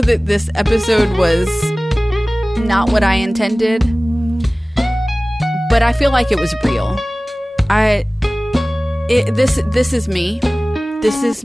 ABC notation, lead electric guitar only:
X:1
M:12/8
L:1/16
Q:3/8=63
K:Ebm
V:1 name="Lead electric guitar"
z4 A B A A B A A B A A B A B,8- | B,4 z2 g2 a2 g2 e2 d2 e2 d2 d4 | z4 A2 d12 A2 E2 D2 |]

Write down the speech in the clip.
that this episode was not what I intended but I feel like it was real. I it, this this is me. This is